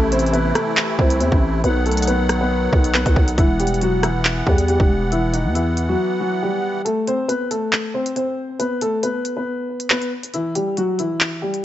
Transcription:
Already playing: A1 C3 E3 A3 E4
0.12 C4 C5, closed hi-hat
0.19 closed hi-hat
0.26 closed hi-hat
0.33 B3 B4, closed hi-hat
0.55 A3 A4, cross-stick, closed hi-hat
0.77 clap
0.98 C2 C4 C5, kick
1.10 closed hi-hat
1.20 E2 C4 C5, closed hi-hat
1.32 A1, kick
1.64 B1 D#3 F#3 B3 B4 F#5, closed hi-hat
1.86 A3 A4, closed hi-hat
1.91 closed hi-hat
1.97 closed hi-hat
2.02 closed hi-hat
2.07 B3 B4, closed hi-hat
2.29 cross-stick, closed hi-hat
2.41 B3 B4
2.73 B1, kick
2.84 closed hi-hat
2.94 B3 B4, clap
3.06 B1, kick, closed hi-hat
3.16 B1, kick
3.28 closed hi-hat
3.38 E1 E3 E4, kick, closed hi-hat
3.60 G3 G4, closed hi-hat
3.67 closed hi-hat
3.74 closed hi-hat
3.81 F#3 F#4, closed hi-hat
4.03 E3 E4, cross-stick, closed hi-hat
4.25 clap
4.46 E2 G3 G4, kick
4.58 closed hi-hat
4.68 G3 G4, closed hi-hat
4.80 E1, kick
5.12 E3 E4, closed hi-hat
5.33 D#3 D#4, closed hi-hat
5.45 E2
5.55 E3 E4, closed hi-hat
5.77 closed hi-hat
5.89 F#3 F#4
6.20 F#3 F#4
6.42 G3 G4
6.85 A3 A4, closed hi-hat
7.07 C4 C5, closed hi-hat
7.28 B3 B4, closed hi-hat
7.51 A3 A4, closed hi-hat
7.73 clap
7.94 C4 C5
8.06 closed hi-hat
8.16 C4 C5, closed hi-hat
8.59 B3 B4, closed hi-hat
8.81 A3 A4, closed hi-hat
9.03 B3 B4, closed hi-hat
9.25 closed hi-hat
9.37 B3 B4
9.80 closed hi-hat
9.90 B3 B4, clap
10.02 closed hi-hat
10.23 closed hi-hat
10.34 E3 E4, closed hi-hat
10.55 G3 G4, closed hi-hat
10.77 F#3 F#4, closed hi-hat
10.99 E3 E4, closed hi-hat
11.21 clap
11.42 G3 G4
11.54 closed hi-hat

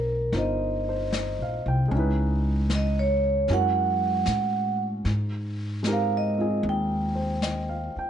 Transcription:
Already playing: B1 A#3 C4 D#4 G4 A#4
0.32 G1 D#4 F4 A#4 C5, brush sweep, snare
0.38 D#5
0.89 C5
1.12 D#5, snare, hi-hat pedal
1.39 A#1 F5
1.66 C2 G5
1.88 C#2 G#3 C#4, brush sweep
1.95 D#4 E4
1.99 B4
2.70 snare, hi-hat pedal
2.75 D#5
2.99 C#5
3.48 F#2 G#3 C#4 E4 F#4 A#4, brush sweep, snare
3.53 F#5
4.26 A2, snare, hi-hat pedal
5.05 G#2, brush sweep, snare
5.83 G#3 C4 D#4, snare, hi-hat pedal
5.87 G4 A#4
5.92 F5
6.17 D#5
6.37 C4 F4
6.41 G#4
6.63 D#2, brush sweep
6.69 G5
7.15 C5
7.42 D#5, snare, hi-hat pedal
7.69 F5
7.96 G5, muted upright bass stroke

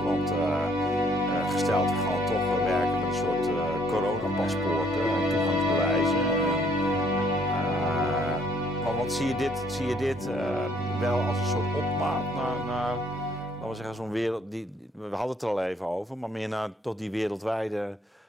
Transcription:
Already playing: G1 G2 B3 D4 B4 F#5
0.01 D4 F#4 B4
0.85 D4 F#4 B4
1.70 G2 F#4
2.54 D4 F#4 B4
3.37 D4 F#4 B4
4.21 G1 G2 D4 E4 B4 E5
5.06 D4 E4 B4
5.96 D4 E4 B4
6.93 G2 B3 F#4 F#5
7.96 D4 F#4 B4
9.03 D4 F#4 B4
10.16 G1 G2 B3 D4 F#4 B4 F#5
10.25 G3
10.31 D4
10.39 F#4
10.46 B4
10.53 F#5

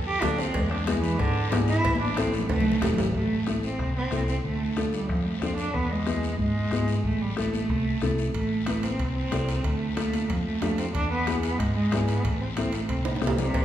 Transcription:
Already playing: F2
0.07 G4
0.22 D2 D4 F4 A4, bombo low, bombo rim, cowbell, high conga, low conga, low timbale, short guiro
0.38 C4, short guiro
0.54 E2 G#3, bombo low, cowbell, long guiro
0.71 D4, bombo rim
0.87 G#3 B3 E4 G#4, bombo rim, cowbell, high conga, short guiro
1.03 E3, short guiro
1.18 G#2 D3, bombo low, cowbell, long guiro
1.51 G#2 B3 E4 G#4, bombo rim, cowbell, high conga, low timbale, short guiro
1.68 E4, short guiro
1.85 A1, bombo low, cowbell, high conga, long guiro
1.95 high conga
2.01 D4
2.06 high conga
2.17 C4 E4 A4, bombo rim, cowbell, short guiro
2.28 high conga
2.33 A3, short guiro
2.39 low conga
2.49 C2 A3, bombo low, cowbell, low conga, high timbale, long guiro
2.60 low conga
2.72 low conga
2.82 E1 C4 E4 A4, bombo low, bombo rim, cowbell, low conga, low timbale, short guiro
2.94 low conga
2.98 G#1, low timbale, short guiro
3.04 low conga
3.14 A1 A3, bombo low, long guiro
3.46 A3 C4 E4 A4, bombo rim, high conga, short guiro
3.63 C4, short guiro
3.79 C2, bombo low, bombo rim, long guiro
3.96 C4
4.11 C2 C4 E4 A4, bombo rim, high conga, short guiro
4.28 C4, short guiro
4.44 D2 A3, bombo low, long guiro
4.77 A3 D4 F4 A4, bombo rim, high conga, short guiro
4.93 G3, short guiro
5.09 F2 F3, bombo low, bombo rim, long guiro
5.26 A3
5.42 F2 C4 D4 F4 A4, bombo rim, high conga, short guiro
5.57 D4, short guiro
5.74 E2 B3, bombo low, long guiro
5.91 G#3
6.06 B3 E4 G#4, bombo rim, high conga, short guiro
6.23 short guiro
6.39 G#2 G#3, bombo low, long guiro
6.71 G#2 B3 E4 G#4, bombo rim, high conga, short guiro
6.88 short guiro
7.04 A1 A3, bombo low, long guiro
7.22 G3
7.36 A3 C4 E4 A4, bombo rim, high conga, short guiro
7.53 A3, high conga, short guiro
7.69 C2, bombo low, long guiro
8.01 C2 C4 E4 A4, bombo low, bombo rim, high conga, short guiro
8.18 short guiro
8.34 A1 A3, bombo low, high timbale, long guiro
8.66 A3 C4 E4 B4, bombo rim, high conga, high timbale, short guiro
8.83 C4, high conga, high timbale, short guiro
8.99 C2, bombo low, high timbale, long guiro
9.15 C4
9.31 C2 C4 E4 A4, bombo rim, high conga, high timbale, low timbale, short guiro
9.49 high timbale, short guiro
9.64 D2 A3, bombo low, high timbale, long guiro
9.96 A3 D4 F4 A4, bombo rim, high conga, high timbale, short guiro
10.13 high conga, high timbale, short guiro
10.29 F2 F3, bombo low, high timbale, long guiro
10.46 A3
10.61 F2 A3 D4 F4 A4, bombo rim, high conga, high timbale, low timbale, short guiro
10.78 C4, high timbale, short guiro
10.95 E2 D4, bombo low, high timbale, long guiro
11.10 B3
11.27 B3 E4 G#4, bombo rim, high conga, high timbale, short guiro
11.43 B3, high timbale, short guiro
11.59 G#2 G#3, bombo low, bombo rim, high timbale, long guiro
11.75 G#3
11.92 G#2 B3 E4 G#4, bombo rim, high conga, high timbale, low timbale, short guiro
12.08 B3, high timbale, short guiro
12.24 A1 A3, bombo low, high timbale, long guiro
12.41 C4
12.57 C4 E4 A4, bombo rim, high conga, high timbale, short guiro
12.72 A3, high timbale, short guiro
12.89 C2 C4, bombo low, high timbale, long guiro
13.05 A2, high conga, high timbale
13.16 high timbale
13.21 C2 A2 C4 E4 A4, bombo rim, high conga, short guiro
13.27 low timbale
13.38 C3, low conga, low timbale, short guiro
13.54 A1, bombo low, cowbell, long guiro

